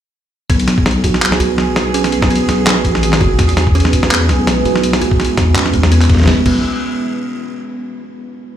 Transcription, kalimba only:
0, 0, Header, 1, 2, 480
1, 0, Start_track
1, 0, Tempo, 361446
1, 657, Time_signature, 4, 2, 24, 8
1, 11373, End_track
2, 0, Start_track
2, 0, Title_t, "Kalimba"
2, 0, Program_c, 0, 108
2, 661, Note_on_c, 0, 59, 105
2, 889, Note_off_c, 0, 59, 0
2, 1383, Note_on_c, 0, 66, 73
2, 1839, Note_off_c, 0, 66, 0
2, 1859, Note_on_c, 0, 66, 96
2, 2088, Note_off_c, 0, 66, 0
2, 2577, Note_on_c, 0, 61, 105
2, 3036, Note_off_c, 0, 61, 0
2, 3059, Note_on_c, 0, 59, 108
2, 3288, Note_off_c, 0, 59, 0
2, 3778, Note_on_c, 0, 66, 72
2, 4236, Note_off_c, 0, 66, 0
2, 4260, Note_on_c, 0, 66, 102
2, 4488, Note_off_c, 0, 66, 0
2, 4979, Note_on_c, 0, 61, 107
2, 5437, Note_off_c, 0, 61, 0
2, 5458, Note_on_c, 0, 59, 103
2, 5687, Note_off_c, 0, 59, 0
2, 6180, Note_on_c, 0, 66, 77
2, 6638, Note_off_c, 0, 66, 0
2, 6657, Note_on_c, 0, 66, 101
2, 6887, Note_off_c, 0, 66, 0
2, 7377, Note_on_c, 0, 61, 104
2, 7596, Note_off_c, 0, 61, 0
2, 7619, Note_on_c, 0, 56, 78
2, 7837, Note_off_c, 0, 56, 0
2, 7859, Note_on_c, 0, 59, 105
2, 8077, Note_off_c, 0, 59, 0
2, 8335, Note_on_c, 0, 59, 98
2, 8480, Note_off_c, 0, 59, 0
2, 8576, Note_on_c, 0, 59, 93
2, 8800, Note_off_c, 0, 59, 0
2, 11373, End_track
0, 0, End_of_file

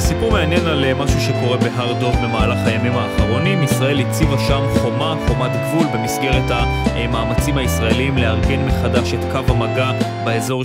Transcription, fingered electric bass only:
0, 0, Header, 1, 2, 480
1, 0, Start_track
1, 0, Tempo, 523560
1, 48, Time_signature, 4, 2, 24, 8
1, 9613, End_track
2, 0, Start_track
2, 0, Title_t, "Fingered electric bass"
2, 0, Program_c, 0, 33
2, 0, Note_on_c, 0, 41, 95
2, 215, Note_off_c, 0, 41, 0
2, 280, Note_on_c, 0, 41, 88
2, 891, Note_off_c, 0, 41, 0
2, 1001, Note_on_c, 0, 45, 101
2, 1957, Note_off_c, 0, 45, 0
2, 1957, Note_on_c, 0, 43, 105
2, 2162, Note_off_c, 0, 43, 0
2, 2194, Note_on_c, 0, 43, 102
2, 2806, Note_off_c, 0, 43, 0
2, 2915, Note_on_c, 0, 43, 90
2, 3121, Note_off_c, 0, 43, 0
2, 3157, Note_on_c, 0, 49, 93
2, 3375, Note_off_c, 0, 49, 0
2, 3396, Note_on_c, 0, 47, 92
2, 3614, Note_off_c, 0, 47, 0
2, 3633, Note_on_c, 0, 45, 85
2, 3852, Note_off_c, 0, 45, 0
2, 3876, Note_on_c, 0, 45, 100
2, 4081, Note_off_c, 0, 45, 0
2, 4115, Note_on_c, 0, 45, 88
2, 4727, Note_off_c, 0, 45, 0
2, 4835, Note_on_c, 0, 49, 108
2, 5798, Note_on_c, 0, 36, 107
2, 5812, Note_off_c, 0, 49, 0
2, 6002, Note_off_c, 0, 36, 0
2, 6039, Note_on_c, 0, 36, 107
2, 6650, Note_off_c, 0, 36, 0
2, 6765, Note_on_c, 0, 36, 97
2, 6967, Note_off_c, 0, 36, 0
2, 7006, Note_on_c, 0, 40, 107
2, 7412, Note_off_c, 0, 40, 0
2, 7486, Note_on_c, 0, 41, 104
2, 7893, Note_off_c, 0, 41, 0
2, 7970, Note_on_c, 0, 41, 95
2, 8579, Note_off_c, 0, 41, 0
2, 8692, Note_on_c, 0, 45, 106
2, 9613, Note_off_c, 0, 45, 0
2, 9613, End_track
0, 0, End_of_file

